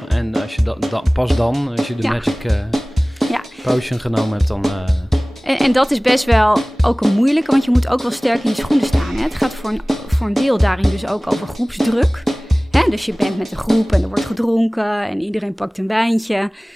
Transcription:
0.11 kick, closed hi-hat
0.35 snare, closed hi-hat
0.58 kick, closed hi-hat
0.82 snare, closed hi-hat
1.06 kick, closed hi-hat
1.29 kick, snare, closed hi-hat, tambourine
1.54 closed hi-hat, tambourine
1.77 snare, closed hi-hat, tambourine
2.02 closed hi-hat, tambourine
2.26 snare, closed hi-hat, tambourine
2.49 kick, closed hi-hat, tambourine
2.73 snare, closed hi-hat, tambourine
2.96 kick, closed hi-hat, tambourine
3.21 snare, closed hi-hat, tambourine
3.44 closed hi-hat, tambourine
3.58 snare
3.68 snare, closed hi-hat, tambourine
3.93 closed hi-hat, tambourine
4.16 snare, closed hi-hat, tambourine
4.40 kick, closed hi-hat, tambourine
4.64 snare, closed hi-hat, tambourine
4.88 kick, closed hi-hat, tambourine
5.12 kick, snare, closed hi-hat, tambourine
5.36 closed hi-hat, tambourine
5.59 snare, closed hi-hat, tambourine
5.83 closed hi-hat, tambourine
6.08 snare, closed hi-hat, tambourine
6.32 kick, closed hi-hat, tambourine
6.56 snare, closed hi-hat, tambourine
6.79 kick, closed hi-hat, tambourine
7.03 snare, closed hi-hat, tambourine
7.27 closed hi-hat, tambourine
7.41 snare
7.51 snare, closed hi-hat, tambourine
7.75 kick, closed hi-hat, tambourine
7.99 snare, tambourine
8.12 snare
8.22 snare, tambourine
8.35 snare
8.46 snare, tambourine
8.59 snare
8.70 snare, tambourine
8.83 snare
8.93 kick, snare, crash, tambourine
9.18 closed hi-hat, tambourine
9.31 snare
9.40 snare, closed hi-hat, tambourine
9.64 closed hi-hat, tambourine
9.89 snare, closed hi-hat, tambourine
10.12 kick, closed hi-hat, tambourine
10.36 snare, closed hi-hat, tambourine
10.59 kick, closed hi-hat, tambourine
10.84 kick, snare, closed hi-hat, tambourine
11.08 closed hi-hat, tambourine
11.21 snare
11.31 snare, closed hi-hat, tambourine
11.55 closed hi-hat, tambourine
11.79 snare, closed hi-hat, tambourine
12.02 kick, closed hi-hat, tambourine
12.27 snare, closed hi-hat, tambourine
12.50 kick, closed hi-hat, tambourine
12.74 kick, snare, closed hi-hat, tambourine
12.97 closed hi-hat, tambourine
13.11 snare
13.21 snare, closed hi-hat, tambourine
13.45 closed hi-hat, tambourine
13.69 snare, closed hi-hat, tambourine
13.93 kick, closed hi-hat, tambourine
14.17 snare, closed hi-hat, tambourine

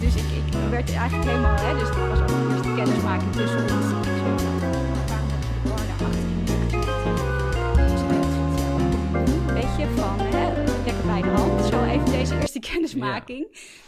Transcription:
Already playing: E2
0.05 kick
0.18 D2, kick, hi-hat pedal, ride
0.52 C#2 G#3 B3 E4, kick, ride
0.87 E2, kick, hi-hat pedal, ride
1.10 E4 G#4, ride
1.22 D#2 G#4, kick, ride
1.26 C#5
1.45 kick
1.58 C#2, kick, hi-hat pedal, ride
1.62 G#4 B4
1.79 ride
1.93 C2, kick, ride
1.97 F#4 A#4
2.15 kick
2.28 C3 A#3 D#4 F#4, kick, hi-hat pedal, ride
2.50 snare, ride
2.63 B2 F#4, kick, ride
2.68 A4
2.86 A3 D#4 F4, snare, ride
2.90 D#4 F#4
2.98 F#2, hi-hat pedal
3.20 ride
3.33 A#2 A#4, kick, ride
3.39 C#5
3.45 snare
3.57 snare
3.68 G#2 A#3 C#4 G#4 B4 C5, kick, hi-hat pedal, ride
3.90 F4 G#4, ride
4.03 G2 C#4, kick, ride
4.08 F#4
4.25 A#3 C#4 G#4 C5
4.38 F2, kick, hi-hat pedal, ride
4.61 C4 E4, ride
4.73 C2, kick, ride
4.95 snare, ride
5.08 C#2, kick, hi-hat pedal, ride
5.30 ride
5.42 A#1, kick, ride
5.65 snare
5.77 G1, kick, hi-hat pedal, ride
5.99 F3 A#3 D#4 G#4, ride
6.12 F1, kick, ride
6.47 A#1 F3 A#3 D#4 G#4, kick, hi-hat pedal, ride
6.70 F4, ride
6.74 G#4
6.82 G#1, kick, ride
6.87 G#4 C5
7.05 F3 A#3 D#4 G#4
7.17 C2 G4 B4, kick, hi-hat pedal, ride
7.39 ride
7.52 A#1 F4 A#4, kick, ride
7.75 C#4 F4, kick, crash
7.87 F2, hi-hat pedal
8.00 snare
8.09 F2 D#3 G3 C#4 F4, snare, ride
8.22 D#2, kick, ride
8.57 C#2, kick, hi-hat pedal, ride
8.77 D#3 G3 C4 F4, ride
8.92 D#2, kick, ride
9.14 G3 A#3 C4 F4
9.27 C2, kick, snare, hi-hat pedal, ride
9.48 G3 A#3 C4 F4, ride
9.62 A#1 G3 G4, kick, ride
9.84 A#3 A#4
9.97 G#1 D#4 D#5, kick, snare, hi-hat pedal, ride
10.19 G4 G5, ride
10.32 G1 G3 B3 D4 F4 F5, kick, ride
10.56 D4 D5
10.67 F1 B3 B4, kick, snare, hi-hat pedal, ride
10.89 G3 G4, ride
11.02 G1 F3 F4, kick
11.23 G1 F#3 G3 B3 D4 F4 F#4
11.37 B1 G3 G4, kick, snare, hi-hat pedal, ride
11.58 G#3 G#4, ride
11.72 C2 A#3 D4 D#4 F4 A#4, kick, ride
11.93 D3 D4
12.06 D#2, kick, snare, hi-hat pedal, ride
12.29 A#3 D4 D#4 F4, ride
12.41 F2 D5, kick, ride

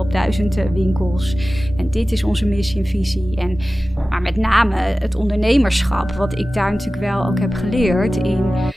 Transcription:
Already playing: B1 F#2 D4 D5
5.93 B1 F#2 B2 D4 D5
7.05 F#3
7.54 D4

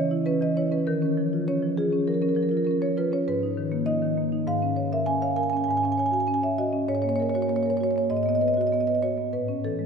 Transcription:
0.00 E3 C#5
0.11 E4
0.26 C#4 B4
0.41 E3 D#5
0.57 E4 C#5
0.71 C#4 B4
0.87 D#3 A#4
1.02 C#4
1.17 F3
1.33 F4
1.48 C#4 C#5
1.62 F3
1.77 F4 G#4
1.92 C#4
2.07 F3 A#4
2.14 A#4
2.22 C#4 A#4
2.29 A#4
2.35 F3 A#4
2.43 A#4
2.49 F4 A#4
2.57 A#4
2.64 C#4 A#4
2.71 A#4
2.81 F3 C#5
2.97 F4 B4
3.12 C#4 C#5
3.28 G#2 B4
3.43 D#4
3.57 D#3
3.72 A#3
3.86 D#4 D#5
4.02 D#3
4.18 A#3
4.32 D#4
4.47 G#2 F5
4.62 C#4
4.76 C#5
4.92 A#4 E5
5.06 C#4 G#5
5.22 C#5 F5
5.36 A#4 G#5
5.43 G#5
5.50 C#4 G#5
5.57 G#5
5.64 G#5
5.68 G#2 G#5
5.77 G#5
5.83 C#4 G#5
5.92 G#5
5.98 C#5 G#5
6.06 G#5
6.11 F#4 G#5
6.20 G#5
6.27 C#4 G#5
6.34 G#5
6.42 C#5 E5
6.58 F#4 D#5
6.73 C#4
6.88 G#2 C#5
6.95 C#5
7.02 A#3 C#5
7.09 C#5
7.16 C#5
7.20 A#4 C#5
7.29 C#5
7.34 F#4 C#5
7.42 C#5
7.49 A#3 C#5
7.56 C#5
7.63 A#4 C#5
7.70 C#5
7.77 F#4 C#5
7.84 C#5
7.91 C#5
7.96 A#3 C#5
8.10 G#2 D#5
8.17 D#5
8.23 B3 D#5
8.29 D#5
8.35 D#5
8.41 B4 D#5
8.48 D#5
8.54 F#4 D#5
8.61 D#5
8.67 D#5
8.72 B3 D#5
8.80 D#5
8.87 B4 D#5
8.95 D#5
9.02 F#4 C#5
9.18 B3
9.33 A2 B4
9.48 C#4
9.64 E3 A4
9.79 G#3

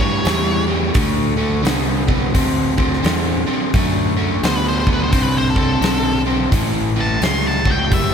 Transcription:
Already playing: G2 C#5
0.00 A2 G3
0.24 E2 A2 G3, snare, open hi-hat
0.67 A2 G3
0.94 D2 D3 A3, kick, open hi-hat
1.37 D3 A3
1.63 C2 D3 B3, snare, open hi-hat
2.07 D3 B3, kick
2.34 D2 D3 C4, kick, open hi-hat
2.77 D3 C4, kick
2.93 snare
3.03 E2 D3 C4, snare, open hi-hat
3.47 D3 C4, muted fingered electric bass stroke
3.73 F#2 D3 A3, kick, open hi-hat
4.16 D3 A3
4.43 D2 D3 B3 C5, snare, open hi-hat
4.56 B4
4.68 C5
4.80 C5
4.87 D3 B3, kick
4.93 B4
5.04 C5
5.12 C2 D3 C4 C5, kick, open hi-hat
5.23 B4
5.37 C5
5.50 A4
5.56 D3 C4, kick
5.81 B1 D3 C4, snare, open hi-hat
6.27 D3 C4
6.52 A1 A2 E3, kick, open hi-hat
6.96 A2 E3
7.01 A5
7.21 C#2 A2 F#3 C6, snare, open hi-hat
7.48 A5
7.65 A2 F#3, kick
7.71 G5
7.91 F#1 A2 G3 E5, kick, open hi-hat

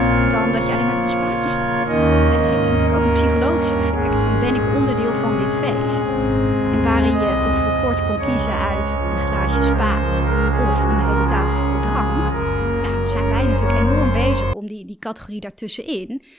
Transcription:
Already playing: A#1 A#2 A#3 F4 C#5
0.35 C#3
0.86 F3
1.38 C#3
1.88 D#2 D#3 A#3 C#4 D#5
2.39 G#2
2.89 D#2 A#4
3.41 G2
3.94 G#1 G#2 G#3 C#4 G#4
4.46 A#2
5.01 C3
5.54 A#2
6.05 G#1 G#2 G#3 C4
6.58 D#2
7.13 C2 D#5
7.66 F2
8.19 C#2 C#3 C#5
8.45 C#4
8.71 G#3
8.98 F3
9.50 C#4 A#4
9.74 G#3 C5
10.00 F3
10.25 G#3 A#4
10.51 C#4 G#4
10.77 G#3 F#4
11.02 F3 A#4
11.28 G#4
11.54 C#4
11.80 G#3
12.07 F3
12.32 F#1 F#2 A#4
12.57 A#3
12.85 F#3
13.10 C#4
13.35 C5
13.61 A#3 C#5
13.87 F#3 C5
14.13 C#4
14.36 F#1 F#2

